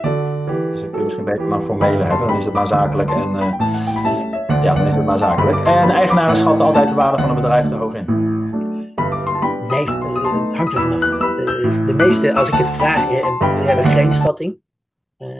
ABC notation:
X:1
M:4/4
L:1/16
Q:"Swing" 1/4=134
K:G
V:1 name="Upright piano"
[FAd]12- [FAd]2 z2 | [gb]2 [ac']2 [gb]2 [bd']4- [bd'] [ac']3 b g | a f g b [ea]2 [^ce]2 [df]2 [df]4 a =c' | b d' [ac']2 b c' [bd']2 [^cf]3 g a f g e |
[df]12- [df]2 z2 | b d' c' a [gb]2 [b_e']2 =e' c' ^d' [ac']3 b d' | [be']2 f' d' [be']2 [e'g']4- [e'g'] [d'f']3 [^c'e']2 | [fa]2 [gb]2 [fa]2 [ac']2 [gb]2 g e [df]2 f a |]
V:2 name="Upright piano" clef=bass
D,4 [E,G]4 [F,A]4 [E,G]4 | [G,,,G,,]4 [G,B,D]4 [D,,D,]4 [G,B,D]4 | [A,,,A,,]4 [G,A,^C]4 [D,,D,]4 [A,=CD]4 | [G,,,G,,]4 [G,B,D]4 [A,,,A,,]4 [G,A,^C]4 |
[D,,D,]4 [F,A,D]4 [A,,,A,,]4 [F,A,D]4 | [G,,,G,,]4 [G,B,D]4 [B,,,B,,]4 [A,B,^D]4 | [E,,E,]4 [G,B,E]4 [A,,,A,,]4 [A,^CE]4 | [D,,D,]4 [CDF]4 [G,,,G,,B,DG]4 [D,,D,A,DA]4 |]